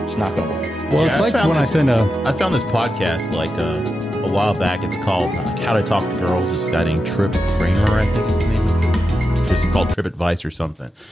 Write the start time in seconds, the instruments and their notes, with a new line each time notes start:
Already playing: tine electric piano E2 G#3 B3, analog synth pad E3 D#4 G#4, nylon-string guitar G#4
0.00 tine electric piano D#4 F#4
0.11 shaker
0.22 tine electric piano E2 G#3 B3 D#4 F#4, shaker
0.37 nylon-string guitar C#5, high conga, low conga, shaker
0.49 tine electric piano E2 G#3 B3 D#4 F#4, shaker
0.63 nylon-string guitar D#5, claves, shaker
0.79 shaker
0.88 tine electric piano E2 G#3 B3 D#4 F#4, nylon-string guitar E5, shaker
1.05 low conga, claves, shaker
1.16 nylon-string guitar C#5, high conga, shaker
1.30 tine electric piano E2 G#3 B3 D#4 B4, shaker
1.44 nylon-string guitar B4, shaker
1.59 shaker
1.68 tine electric piano E2 G#3 B3 D#4 F#4, nylon-string guitar A4, shaker
1.86 high conga, shaker
1.98 nylon-string guitar B4, shaker
2.10 tine electric piano E2 G#3 B3 D#4 F#4, shaker
2.25 shaker
2.37 tine electric piano E2 G#3 B3 D#4 F#4, claves, shaker
2.50 nylon-string guitar B4, high conga, shaker
2.64 tine electric piano A2 G#3 B3 C#4 E4, shaker
2.78 analog synth pad C#3 G#4, nylon-string guitar A4, shaker
2.93 shaker
3.02 tine electric piano A2 G#3 B3 C#4 E4, nylon-string guitar G#4, shaker
3.20 claves, shaker
3.31 nylon-string guitar E4, high conga, shaker
3.45 tine electric piano A2 G#3 B3 C#4 G#4, shaker
3.59 nylon-string guitar F#4, shaker
3.74 shaker
3.83 tine electric piano A2 G#3 B3 C#4 E4, nylon-string guitar G#4, shaker
4.00 high conga, shaker
4.12 nylon-string guitar G#4, shaker
4.25 tine electric piano A2 G#3 B3 C#4 E4, shaker
4.39 nylon-string guitar G#4, shaker
4.52 tine electric piano A2 G#3 B3 C#4 E4, shaker
4.65 nylon-string guitar B4, high conga, low conga, shaker
4.79 tine electric piano A2 G#3 B3 C#4 E4, shaker
4.92 nylon-string guitar A4, claves, shaker
5.08 shaker
5.17 tine electric piano B2 F#3 A3 C#4 D#4, analog synth pad A3 B3 D#4, nylon-string guitar G#4, shaker
5.33 low conga, claves, shaker
5.45 high conga, shaker
5.59 tine electric piano B2 F#3 A3 C#4 G#4, shaker
5.73 shaker
5.88 shaker
5.98 tine electric piano B2 F#3 A3 C#4 D#4, nylon-string guitar F#4, shaker
6.14 high conga, shaker
6.27 nylon-string guitar F#4, shaker
6.40 tine electric piano B2 F#3 A3 C#4 D#4, shaker
6.52 tine electric piano B2 F#3 A3 C#4 F#4, shaker
6.68 claves, shaker
6.79 high conga, shaker
6.93 tine electric piano B2 F#3 A3 C#4 D#4, shaker
7.07 shaker
7.22 shaker
7.32 fingered electric bass E1, analog synth pad E3 G#3, tine electric piano G#3 B3 D#4 F#4, nylon-string guitar C#5, kick, open hi-hat, crash, shaker
7.48 open hi-hat, shaker
7.60 high conga, claves, shaker
7.73 fingered electric bass E1, tine electric piano G#3 B3 D#4 B4, open hi-hat, shaker
7.87 nylon-string guitar B4, kick, cross-stick, open hi-hat, shaker
8.02 open hi-hat, claves, shaker
8.12 tine electric piano G#3 B3 D#4 F#4, nylon-string guitar G#4, shaker
8.29 fingered electric bass E1, open hi-hat, high conga, shaker
8.40 nylon-string guitar E4, kick, open hi-hat, claves, shaker
8.54 tine electric piano G#3 B3 D#4 F#4, open hi-hat, shaker
8.67 fingered electric bass E2, shaker
8.80 tine electric piano G#3 B3 D#4 F#4, open hi-hat, claves, shaker
8.94 kick, cross-stick, open hi-hat, high conga, low conga, shaker
9.07 fingered electric bass B1, tine electric piano G#3 B3 D#4 F#4, open hi-hat, shaker
9.21 claves, shaker
9.36 open hi-hat, shaker
9.46 fingered electric bass E1, tine electric piano G#3 B3 D#4 F#4, analog synth pad F#4, nylon-string guitar D#5, kick, open hi-hat, shaker
9.63 open hi-hat, low conga, claves, shaker
9.74 high conga, shaker
9.88 fingered electric bass E1, tine electric piano G#3 B3 D#4, open hi-hat, shaker